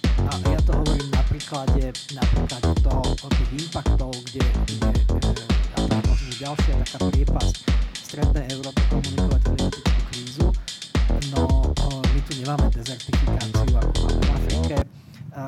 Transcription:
0.04 kick, snare, closed hi-hat, tambourine
0.18 analog synth bass F#1, closed hi-hat
0.31 analog synth bass F#2, open hi-hat, tambourine
0.45 analog synth bass F#2, kick, cross-stick, closed hi-hat, tambourine
0.58 kick, closed hi-hat, tambourine
0.73 analog synth bass E1, cross-stick, closed hi-hat
0.86 analog synth bass F#1, open hi-hat, tambourine
1.00 cross-stick, closed hi-hat, tambourine
1.13 kick, snare, closed hi-hat, tambourine
1.27 closed hi-hat
1.40 open hi-hat, tambourine
1.54 closed hi-hat, tambourine
1.67 analog synth bass E1, kick, closed hi-hat, tambourine
1.82 closed hi-hat
1.95 open hi-hat, tambourine
2.09 closed hi-hat, tambourine
2.22 kick, snare, closed hi-hat, tambourine
2.36 analog synth bass E1, closed hi-hat
2.49 open hi-hat, tambourine
2.63 analog synth bass E2, closed hi-hat, tambourine
2.77 analog synth bass D1, kick, closed hi-hat, tambourine
2.91 analog synth bass D1, closed hi-hat
3.04 analog synth bass E1, open hi-hat, tambourine
3.18 closed hi-hat, tambourine
3.31 kick, snare, closed hi-hat, tambourine
3.45 closed hi-hat
3.59 open hi-hat, tambourine
3.72 closed hi-hat, tambourine
3.86 analog synth bass A1, kick, closed hi-hat, tambourine
4.00 closed hi-hat
4.13 open hi-hat, tambourine
4.27 closed hi-hat, tambourine
4.40 kick, snare, closed hi-hat, tambourine
4.54 analog synth bass A1, closed hi-hat
4.68 analog synth bass A2, open hi-hat, tambourine
4.82 analog synth bass A2, kick, cross-stick, closed hi-hat, tambourine
4.95 kick, closed hi-hat, tambourine
5.09 analog synth bass E1, closed hi-hat
5.22 analog synth bass A1, open hi-hat, tambourine
5.36 cross-stick, closed hi-hat, tambourine
5.50 kick, snare, closed hi-hat, tambourine
5.64 closed hi-hat
5.77 analog synth bass A1, open hi-hat, tambourine
5.91 analog synth bass A2, snare, closed hi-hat, tambourine
6.04 analog synth bass F#1, kick, closed hi-hat, tambourine, crash
6.18 closed hi-hat
6.32 open hi-hat, tambourine
6.46 closed hi-hat, tambourine
6.59 kick, snare, closed hi-hat, tambourine
6.73 analog synth bass F#1, closed hi-hat
6.86 open hi-hat, tambourine
7.00 analog synth bass F#2, closed hi-hat, tambourine
7.13 analog synth bass E1, kick, closed hi-hat, tambourine
7.27 analog synth bass E1, closed hi-hat
7.40 analog synth bass F#1, open hi-hat, tambourine
7.55 closed hi-hat, tambourine
7.68 kick, snare, closed hi-hat, tambourine
7.82 closed hi-hat
7.95 open hi-hat, tambourine
8.09 closed hi-hat, tambourine
8.22 analog synth bass F#1, kick, closed hi-hat, tambourine
8.36 closed hi-hat
8.50 open hi-hat, tambourine
8.63 closed hi-hat, tambourine
8.77 kick, snare, closed hi-hat, tambourine
8.91 analog synth bass F#1, closed hi-hat
9.04 analog synth bass F#2, open hi-hat, tambourine
9.18 analog synth bass F#2, kick, cross-stick, closed hi-hat, tambourine
9.31 kick, closed hi-hat, tambourine
9.45 analog synth bass E1, cross-stick, closed hi-hat
9.59 analog synth bass F#1, open hi-hat, tambourine
9.72 cross-stick, closed hi-hat, tambourine
9.86 kick, snare, closed hi-hat, tambourine
9.99 closed hi-hat
10.13 open hi-hat, tambourine
10.27 closed hi-hat, tambourine
10.40 analog synth bass E1, kick, closed hi-hat, tambourine
10.54 closed hi-hat
10.68 open hi-hat, tambourine
10.82 closed hi-hat, tambourine
10.95 kick, snare, closed hi-hat, tambourine
11.09 analog synth bass E1, closed hi-hat
11.22 open hi-hat, tambourine
11.36 analog synth bass E2, closed hi-hat, tambourine
11.49 analog synth bass D1, kick, closed hi-hat, tambourine
11.63 analog synth bass D1, closed hi-hat
11.77 analog synth bass E1, open hi-hat, tambourine
11.91 closed hi-hat, tambourine
12.04 kick, snare, closed hi-hat, tambourine
12.18 closed hi-hat
12.31 open hi-hat, tambourine
12.45 closed hi-hat, tambourine
12.59 analog synth bass A1, kick, closed hi-hat, tambourine
12.72 closed hi-hat
12.86 open hi-hat, tambourine
13.00 closed hi-hat, tambourine
13.13 kick, snare, closed hi-hat, tambourine
13.27 analog synth bass A1, closed hi-hat
13.41 analog synth bass A2, open hi-hat, tambourine
13.54 analog synth bass A2, kick, cross-stick, closed hi-hat, tambourine
13.68 kick, closed hi-hat, tambourine
13.82 analog synth bass E1, cross-stick, closed hi-hat
13.95 analog synth bass E1, open hi-hat, tambourine
14.09 cross-stick, closed hi-hat, tambourine
14.22 kick, snare, closed hi-hat, tambourine
14.36 closed hi-hat
14.50 analog synth bass E2, open hi-hat, tambourine
14.64 closed hi-hat, tambourine
14.77 analog synth bass F#1, kick, closed hi-hat, tambourine

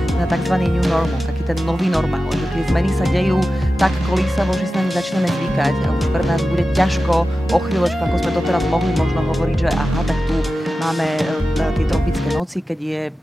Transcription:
Already playing: upright bass F#1, felt piano D#3 G#3 C4 F5
0.06 felt piano C#3, nylon-string guitar F#3, kick, closed hi-hat
0.11 felt piano A#3 F5
0.29 upright bass C#2, snare
0.46 electric slide guitar A#4, closed hi-hat
0.66 kick
0.83 nylon-string guitar A#3, snare, closed hi-hat
1.05 snare
1.20 closed hi-hat
1.57 nylon-string guitar F#3, closed hi-hat
1.79 snare
1.94 upright bass F#1, electric slide guitar F#4, closed hi-hat
2.31 nylon-string guitar F#3, snare, closed hi-hat
2.52 electric slide guitar G#4
2.68 upright bass C#2, felt piano C#3 A#3 F4, kick, closed hi-hat
2.88 closed hi-hat
3.03 upright bass C#2, felt piano C#3 G#3, nylon-string guitar C4, electric slide guitar C5, kick, closed hi-hat
3.08 felt piano C3 F4
3.42 closed hi-hat
3.62 kick
3.79 nylon-string guitar F3, snare, closed hi-hat
4.01 snare
4.17 electric slide guitar C#5, snare, closed hi-hat
4.38 snare
4.53 nylon-string guitar G#3, closed hi-hat
4.74 electric slide guitar C#5, snare
4.91 open hi-hat
5.12 snare
5.27 nylon-string guitar C3, electric slide guitar C#5, snare, closed hi-hat
5.47 upright bass C#2
5.64 felt piano C#3 G#3 C4 F4, electric slide guitar A#4, closed hi-hat
5.84 upright bass D#2, kick
5.99 felt piano D#3 A#3, nylon-string guitar D#3, kick, closed hi-hat
6.04 felt piano C#4 F#4
6.21 upright bass C#2, snare
6.38 electric slide guitar C#5, closed hi-hat
6.58 kick
6.75 nylon-string guitar F#3, snare, closed hi-hat
6.97 snare
7.13 closed hi-hat
7.49 upright bass D#2, nylon-string guitar A#3, closed hi-hat
7.71 snare
7.86 electric slide guitar F5, closed hi-hat
8.05 felt piano D#3 A#3 C#4 F#4, kick
8.23 nylon-string guitar D#3, snare, closed hi-hat
8.42 felt piano D#3 A#3 C#4 F#4, electric slide guitar F#5, snare
8.59 upright bass A#1, felt piano D#3 A#3 C#4, snare, closed hi-hat
8.63 felt piano A#4
8.81 snare
8.94 upright bass F1, felt piano D#3 G#3, nylon-string guitar F3, kick, closed hi-hat
8.99 felt piano C4 F4, electric slide guitar G#4
9.34 closed hi-hat
9.54 kick
9.71 nylon-string guitar G#3, snare, closed hi-hat
9.93 snare
10.08 electric slide guitar A#4, snare, closed hi-hat
10.29 snare
10.44 nylon-string guitar D#3, closed hi-hat
10.66 electric slide guitar A#4, snare
10.82 open hi-hat
11.04 snare
11.19 nylon-string guitar D#3, electric slide guitar A#4, snare, closed hi-hat
11.39 upright bass F1
11.55 felt piano D#3 G#3 C4, electric slide guitar F#4, closed hi-hat
11.59 felt piano F5
11.76 upright bass F#1, kick
11.90 felt piano C#3, nylon-string guitar A#3, kick, closed hi-hat
11.95 felt piano A#3 F5
12.14 upright bass C#2, snare
12.30 electric slide guitar A#4, closed hi-hat

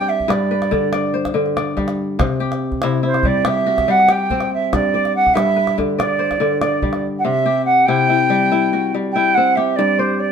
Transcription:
Already playing: kora G2 C4 G4 D5, flute G5
0.09 flute E5
0.20 calabash thump
0.28 kora G2 B4, flute D5, calabash click
0.51 kora B4
0.62 calabash click
0.71 kora D3, calabash thump
0.92 kora D5, calabash click
1.14 kora C5
1.25 calabash thump, calabash click
1.34 kora D3
1.46 calabash click
1.56 kora D5, calabash click
1.77 kora G3, calabash thump, calabash click
1.88 calabash click
2.19 kora C3, calabash thump, calabash click
2.40 kora G4, calabash click
2.52 calabash click
2.72 calabash thump
2.82 kora C3 E4, calabash click
3.03 kora E4, flute C5
3.14 calabash click
3.23 kora G3, flute D5, calabash thump
3.45 kora G4, flute E5, calabash click
3.66 kora F#4
3.78 calabash thump, calabash click
3.88 kora G3, flute F#5
4.00 calabash click
4.09 kora G4, flute G5, calabash click
4.30 kora C4, calabash thump, calabash click
4.40 calabash click
4.54 flute E5
4.73 kora G2, flute D5, calabash thump, calabash click
4.94 kora D5
5.05 calabash click
5.16 flute F#5
5.27 calabash thump, calabash click
5.34 kora G2 B4, flute E5, calabash click
5.56 kora B4
5.67 calabash click
5.78 kora D3, calabash thump
5.98 flute D5, kora D5, calabash click
6.19 kora C5
6.31 calabash thump, calabash click
6.40 kora D3, calabash click
6.61 flute D5, kora D5, calabash click
6.82 kora G3, calabash thump, calabash click
6.93 calabash click
7.19 flute F#5
7.24 kora C3, flute E5
7.46 kora G4
7.65 flute F#5
7.86 kora C3 E4, flute G5
8.09 kora E4
8.30 kora G3
8.52 kora E4
8.73 kora F#4
8.94 kora G3
9.12 kora E4, flute G5
9.34 kora C4, flute F#5
9.56 kora G4, flute E5
9.76 kora G2, flute D5
9.99 flute C5, kora D5
10.20 flute D5

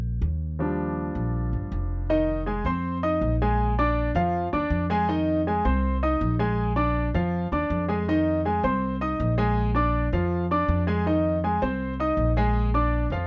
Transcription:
Already playing: upright bass A#1
0.22 upright bass D#2
0.59 grand piano F3 G3 D4
1.15 upright bass A#1
1.53 upright bass G1
1.72 upright bass F1
2.10 grand piano D#3 D#4 D#5
2.46 grand piano G#3 G#4 G#5
2.65 upright bass F2, grand piano C4 C5 C6
3.03 grand piano D#4 D#5 D#6
3.21 upright bass A#1
3.42 grand piano G#3 G#4 G#5
3.79 grand piano D4 D5 D6
4.15 upright bass F2, grand piano F3 F4 F5
4.53 upright bass D#2, grand piano D4 D5 D6
4.70 upright bass F2
4.90 grand piano G#3 G#4 G#5
5.09 grand piano D#3 D#4 D#5
5.47 grand piano G#3 G#4 G#5
5.65 upright bass C2, grand piano C4 C5 C6
6.03 grand piano D#4 D#5 D#6
6.21 upright bass A#1
6.39 grand piano G#3 G#4 G#5
6.76 grand piano D4 D5 D6
7.14 upright bass F2, grand piano F3 F4 F5
7.52 upright bass D#2, grand piano D4 D5 D6
7.70 upright bass F2
7.88 grand piano G#3 G#4 G#5
8.08 grand piano D#3 D#4 D#5
8.45 grand piano G#3 G#4 G#5
8.64 upright bass C2, grand piano C4 C5 C6
9.01 grand piano D#4 D#5 D#6
9.20 upright bass A#1
9.38 grand piano G#3 G#4 G#5
9.75 grand piano D4 D5 D6
10.13 upright bass F2, grand piano F3 F4 F5
10.51 grand piano D4 D5 D6
10.68 upright bass F2
10.87 grand piano G#3 G#4 G#5
11.06 grand piano D#3 D#4 D#5
11.44 grand piano G#3 G#4 G#5
11.62 upright bass C2, grand piano C4 C5 C6
12.00 grand piano D#4 D#5 D#6
12.17 upright bass A#1
12.37 grand piano G#3 G#4 G#5
12.74 grand piano D4 D5 D6
13.10 upright bass F2, grand piano F3 F4 F5

